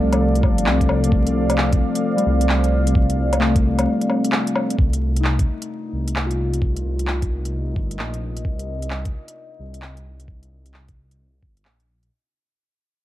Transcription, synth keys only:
0.00 1.56 F3 medium
0.00 0.31 G3 medium
0.00 1.07 A3 medium
1.08 2.83 A3 medium
2.16 3.89 G3 medium
3.39 4.97 A3 medium
5.20 6.96 D#4 medium
6.27 7.99 F4 soft

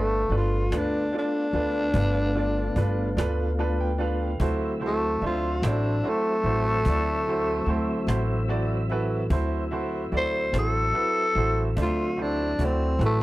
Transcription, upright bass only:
0.00 0.27 G1 medium
0.30 0.68 G1 medium
0.71 1.09 D2 medium
1.53 1.91 D2 medium
1.94 2.72 G1 medium
2.76 3.13 G1 medium
3.17 4.35 D2 medium
4.40 5.17 D2 medium
5.22 5.59 D2 medium
5.62 6.00 A1 medium
6.44 6.82 A1 medium
6.85 7.63 D2 medium
7.66 8.04 D2 medium
8.07 9.26 A1 medium
9.30 10.08 D2 medium
10.12 10.50 D2 medium
10.53 10.91 A1 medium
11.35 11.73 A1 medium
11.77 12.55 D2 medium
12.59 12.97 D2 medium
12.99 13.23 A1 medium

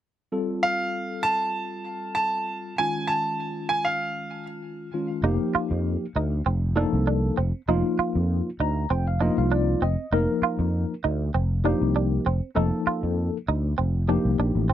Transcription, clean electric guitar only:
5.24 5.47 D#4 medium
5.55 5.78 F4 medium
6.16 6.39 D#4 medium
6.46 6.70 C4 medium
6.77 7.00 D4 medium
7.07 7.31 D4 medium
7.37 7.61 C4 medium
7.69 7.92 D#4 medium
7.99 8.22 F4 medium
8.60 8.84 D#4 medium
8.90 9.14 C4 medium
9.21 9.44 D4 medium
9.52 9.75 D4 medium
9.82 10.05 C4 medium
10.13 10.36 D#4 medium
10.43 10.67 F4 medium
11.04 11.27 D#4 medium
11.34 11.58 C4 medium
11.65 11.89 D4 medium
11.96 12.19 D4 medium
12.26 12.50 C4 medium
12.56 12.80 D#4 medium
12.87 13.10 F4 medium
13.48 13.72 D#4 medium
13.78 14.01 C4 medium
14.09 14.32 D4 medium
14.40 14.63 D4 medium
14.70 14.73 C4 medium

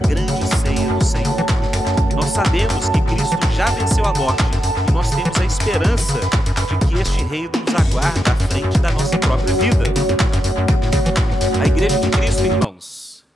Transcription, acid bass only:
0.04 0.19 F#2 medium
0.17 0.23 F#3 loud
0.28 0.35 C#3 medium
0.41 0.47 F#2 medium
0.52 0.60 A2 medium
0.66 0.72 F#2 loud
0.76 0.84 F#2 medium
0.90 0.99 F#2 medium
1.01 1.08 C#3 medium
1.14 1.23 A2 medium
1.25 1.32 C#3 medium
1.38 1.42 E3 medium
1.49 1.64 A2 medium
1.62 1.66 F#2 loud
1.73 1.81 F#2 medium
1.87 1.96 F#2 medium
2.11 2.17 F#3 loud
2.22 2.29 C#3 medium
2.35 2.41 F#2 medium
2.46 2.53 A2 medium
2.59 2.65 F#2 loud
2.70 2.77 F#2 medium
2.83 2.92 F#2 medium
2.94 3.02 C#3 medium
3.08 3.17 A2 medium
3.18 3.26 C#3 medium
3.32 3.35 E3 loud
3.43 3.58 A2 medium
3.56 3.60 F#2 loud
3.67 3.74 F#2 medium
3.80 3.89 F#2 medium
3.91 4.06 F#2 medium
4.04 4.10 F#3 loud
4.15 4.23 C#3 medium
4.28 4.34 F#2 medium
4.39 4.47 A2 medium
4.53 4.59 F#2 loud
4.63 4.71 F#2 medium
4.77 4.86 F#2 medium
4.88 4.95 C#3 medium
5.01 5.10 A2 medium
5.12 5.19 C#3 medium
5.25 5.29 E3 loud
5.36 5.51 A2 medium
5.50 5.53 F#2 loud
5.60 5.68 F#2 medium
5.74 5.83 F#2 medium
5.98 6.04 F#3 loud
6.09 6.16 C#3 medium
6.22 6.28 F#2 medium
6.33 6.40 A2 medium
6.46 6.52 F#2 loud
6.57 6.65 F#2 medium
6.71 6.79 F#2 medium
6.81 6.89 C#3 medium
6.95 7.04 A2 medium
7.06 7.20 F#1 loud
7.19 7.28 F#2 medium
7.78 7.93 F#2 medium
7.91 7.97 F#3 loud
8.02 8.10 C#3 medium
8.16 8.22 F#2 medium
8.27 8.34 A2 medium
8.40 8.46 F#2 loud
8.51 8.58 F#2 medium
8.64 8.73 F#2 medium
8.75 8.82 C#3 medium
8.88 8.97 A2 medium
8.99 9.06 C#3 medium
9.13 9.16 E3 loud
9.23 9.38 A2 medium
9.37 9.40 F#2 loud
9.47 9.55 F#2 medium
9.61 9.70 F#2 medium
9.72 9.87 F#2 medium
9.85 9.91 F#3 loud
9.96 10.03 C#3 medium
10.09 10.15 F#2 medium
10.20 10.27 A2 medium
10.33 10.39 F#2 loud
10.44 10.52 F#2 medium
10.58 10.67 F#2 medium
10.68 10.76 C#3 medium
10.82 10.91 A2 medium
10.93 11.00 C#3 medium
11.06 11.10 E3 loud
11.17 11.32 A2 medium
11.30 11.34 F#2 loud
11.41 11.48 F#2 medium
11.54 11.63 F#2 medium
11.65 11.80 F#2 medium
11.79 11.85 F#3 loud
11.89 11.97 C#3 medium
12.03 12.09 F#2 medium
12.14 12.21 A2 medium
12.27 12.33 F#2 loud
12.38 12.45 F#2 medium
12.51 12.60 F#2 medium

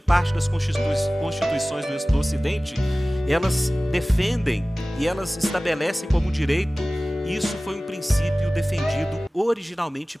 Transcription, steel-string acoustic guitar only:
0.09 1.37 G2 medium
0.75 1.40 D3 medium
0.75 1.40 G3 medium
0.75 1.40 B3 medium
0.75 1.41 G4 medium
1.42 2.07 D3 soft
1.42 2.07 G3 soft
1.42 2.07 B3 medium
1.42 2.07 G4 medium
2.10 2.75 D3 medium
2.77 3.41 D3 soft
2.77 3.41 A3 medium
2.77 3.41 D4 medium
2.77 3.42 F#4 medium
3.43 4.07 D3 medium
3.43 4.07 A3 medium
3.43 4.08 D4 medium
3.43 4.08 F#4 medium
4.10 5.38 A2 medium
4.77 5.41 E3 medium
4.77 5.41 A3 medium
4.77 5.41 C4 medium
4.77 5.41 E4 medium
5.43 6.07 E3 medium
5.43 6.08 A3 soft
5.43 6.08 C4 medium
5.43 6.08 E4 medium
6.11 6.75 D3 medium
6.76 7.41 D3 medium
6.76 7.41 A3 medium
6.76 7.41 D4 medium
6.76 7.42 F#4 medium
7.43 8.08 D3 soft
7.43 8.08 A3 medium
7.43 8.08 D4 medium
7.43 8.08 F#4 medium
8.09 9.27 G2 medium
8.76 9.27 D3 medium
8.76 9.27 G3 medium
8.76 9.27 B3 medium
8.76 9.27 G4 medium

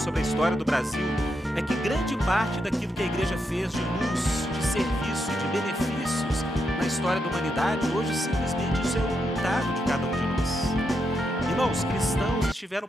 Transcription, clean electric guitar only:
0.00 0.39 A4 medium
0.69 0.93 C5 loud
0.94 1.46 D5 medium
1.45 1.71 A#4 medium
1.70 1.95 D5 medium
1.95 2.22 C5 medium
2.21 3.27 A#4 medium
3.22 3.96 D5 medium
4.01 4.63 D#5 medium
4.63 4.76 D5 medium
4.77 5.03 C5 medium
5.02 5.27 A#4 medium
5.29 5.54 A#4 medium
5.55 5.78 A#4 medium
5.79 6.05 G4 medium
6.05 6.68 D#5 medium
6.68 7.08 D5 medium
7.08 7.34 C5 medium
7.33 7.57 A#4 medium
7.58 8.10 A#4 loud
8.10 8.74 G5 loud
8.74 9.38 F5 medium
9.38 9.63 D5 medium
9.62 10.14 C5 medium
10.13 10.78 D#5 medium
10.78 10.93 D5 medium
10.93 11.17 C5 medium
11.19 11.43 A#4 medium
11.46 12.15 A4 medium
12.17 12.43 C5 medium
12.44 12.52 F5 loud

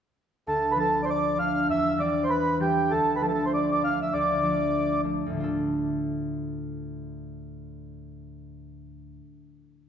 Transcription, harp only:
0.47 1.74 D2 medium
0.76 1.36 F3 soft
0.76 1.38 A3 soft
0.76 1.38 D4 soft
1.37 1.74 F3 soft
1.37 3.21 A3 soft
1.37 1.99 D4 soft
1.69 2.96 E2 medium
1.98 2.59 E3 soft
1.98 2.58 G3 soft
1.98 2.60 D4 medium
2.60 2.96 E3 soft
2.60 2.96 G3 soft
2.60 3.21 D4 soft
2.91 4.12 D2 medium
3.21 3.81 F3 medium
3.21 3.82 A3 soft
3.21 3.83 D4 soft
3.82 4.18 F3 soft
3.82 4.43 A3 soft
3.82 4.43 D4 soft
4.13 5.25 D2 medium
4.43 5.03 F3 soft
4.43 5.04 A3 soft
4.43 5.04 D4 medium
5.03 5.40 F3 soft
5.03 5.36 A3 soft
5.03 7.85 D4 soft
5.26 9.16 D2 soft
5.26 9.20 A2 soft
5.33 9.23 D3 soft
5.33 8.84 A3 soft
5.40 8.88 F4 soft
5.40 8.91 A4 medium

